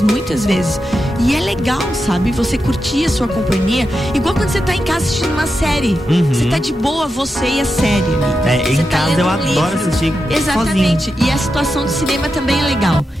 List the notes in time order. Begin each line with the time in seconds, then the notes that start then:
Already playing: G#1 C#3 G#3 B3 D#4 G#4
0.07 B4, snare
0.29 floor tom
0.46 E1 D#5
0.50 G#3 B3 D#4 G#4 C#5, floor tom
0.92 F#1 A#2 C#3 G#3 A#3 C#4 F#4 G#4, kick, floor tom
1.30 B4
1.36 A#4
1.58 floor tom
1.78 A#2 C#4 F#4 G#4, snare
2.21 A#1, floor tom
2.44 A#4
2.65 B4, floor tom
3.07 C#2, kick
3.29 C#5, floor tom
3.50 C#2 A#4, snare
3.73 floor tom
3.92 E1 A#3 C#4 F#4 G#4 C#5, floor tom
4.36 F#1 C#3 A#3 C#4 F#4 A#4, kick, floor tom
4.80 A#4
5.00 F#1, floor tom
5.21 A#3 C#4 F#4 A#4, snare
5.64 F#1 A#4, floor tom
6.09 G#4
7.35 A#3 C#4 F#4 G#4 A#4
7.77 G#1 G#2 B2 D#3 G#3 B3 D#4 G#4 B4, kick, floor tom, crash, tambourine
8.21 B3 D#4 G#4 B4 D#5, tambourine
8.43 floor tom, tambourine
8.63 G#1, snare, tambourine
9.06 B3 D#4 G#4 B4 C#5, floor tom, tambourine
9.29 tambourine
9.49 B4, floor tom, tambourine
9.92 G#1, kick, tambourine
10.14 floor tom
10.35 snare, tambourine
10.57 floor tom
10.78 B1 D#5, floor tom, tambourine
10.99 tambourine
11.20 C#2 G#2 B2 C#3 G#3 C#4 E4 G#4 B4 C#5, kick, floor tom, tambourine
11.42 tambourine
11.63 C#4 E4 G#4 B4, tambourine
11.84 floor tom, tambourine
12.06 snare, tambourine
12.49 E2 C#4 E4 G#4 B4, floor tom, tambourine
12.93 E5, kick, floor tom, tambourine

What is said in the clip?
muitas vezes. E é legal, sabe? Você curtir a sua companhia. Igual quando você tá em casa assistindo uma série. Uhum. Você tá de boa, você e a série ali. É, em tá casa eu um adoro livro. assistir Exatamente. E a situação do cinema também é legal.